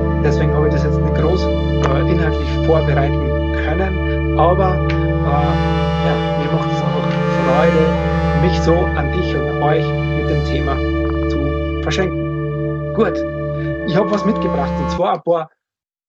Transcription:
Already playing: synth drone D2, bass clarinet F3, ambient pad E4 A4 D5, synth texture D5
4.54 bass clarinet E3
6.82 bass clarinet F3
7.96 bass clarinet E3
9.10 bass clarinet D3
13.77 synth drone D2 D3, bass clarinet F3, ambient pad E4, synth texture C#6
14.60 ambient pad A4

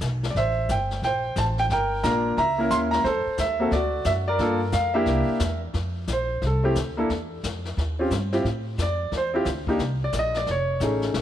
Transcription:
0.01 upright bass B1, kick, snare, hi-hat pedal
0.23 snare
0.31 grand piano D5
0.35 upright bass A1, grand piano C5 E5, brush sweep, kick, snare
0.69 upright bass G1, grand piano G5, kick, snare, hi-hat pedal
0.91 snare
1.02 upright bass A#1, grand piano C5 G5, brush sweep, kick, snare
1.36 upright bass A1, grand piano A5, kick, snare, hi-hat pedal
1.58 grand piano G5, snare
1.69 upright bass G1, grand piano A#4 G5, brush sweep, kick, snare
2.03 upright bass A#1, grand piano A#3 D4 F4 A#4 A#5, kick, snare, hi-hat pedal
2.37 upright bass C#2, grand piano E5 A#5, brush sweep, kick, snare
2.58 grand piano A#3 C#4 E4 A#4
2.70 upright bass D#2, grand piano C6, kick, snare, hi-hat pedal
2.91 grand piano A#5, snare
3.04 upright bass F2, grand piano A4 C5, brush sweep, kick, snare
3.26 muted upright bass stroke
3.38 upright bass D#2, grand piano E5, kick, snare, hi-hat pedal
3.60 grand piano A#3 C4 F#4 A4
3.71 upright bass D2, grand piano F#4 D5, brush sweep, kick, snare
4.04 upright bass F#2, grand piano E5, kick, snare, hi-hat pedal
4.28 grand piano A#4 D5
4.39 upright bass G2, grand piano A#3 D4 F4 A4, brush sweep, kick, snare
4.72 upright bass F2, grand piano F5, kick, snare, hi-hat pedal
4.94 grand piano A#3 D4 E4 G4 A#4 E5
5.06 upright bass C2, brush sweep, kick, snare
5.39 upright bass E2, kick, snare, hi-hat pedal
5.74 upright bass F2, brush sweep, kick, snare
6.07 upright bass A#1, kick, snare, hi-hat pedal
6.13 grand piano C5
6.42 upright bass C2, brush sweep, kick, snare
6.47 grand piano A4
6.63 grand piano A3 C4 E4 G4
6.75 upright bass D2, kick, snare, hi-hat pedal
6.97 grand piano A#3 D4 E4 A4
7.10 upright bass E2, brush sweep, kick, snare
7.43 upright bass F2, kick, snare, hi-hat pedal
7.65 snare
7.77 upright bass D#2, brush sweep, kick, snare
7.99 grand piano C4 C#4 F4 G4
8.10 upright bass G2, kick, snare, hi-hat pedal
8.32 grand piano C4 E4 F4 G4, snare
8.44 upright bass A2, brush sweep, kick, snare
8.78 upright bass F2, kick, snare, hi-hat pedal
8.82 grand piano D5
9.12 upright bass E2, brush sweep, kick, snare
9.17 grand piano C5
9.34 grand piano C4 E4 F4 G4
9.45 upright bass D2, kick, snare, hi-hat pedal
9.67 grand piano A#3 D4 D#4 G4, kick
9.79 upright bass C2, brush sweep, kick, snare
10.04 grand piano D5
10.12 upright bass A#1, grand piano D5, kick, snare, hi-hat pedal
10.19 grand piano D#5
10.34 grand piano D5, snare
10.47 upright bass F1, brush sweep, kick, snare
10.51 grand piano C#5
10.80 upright bass A1, grand piano A3 C#4 D#4 G#4, kick, snare, hi-hat pedal
11.02 snare
11.14 upright bass A#1, snare

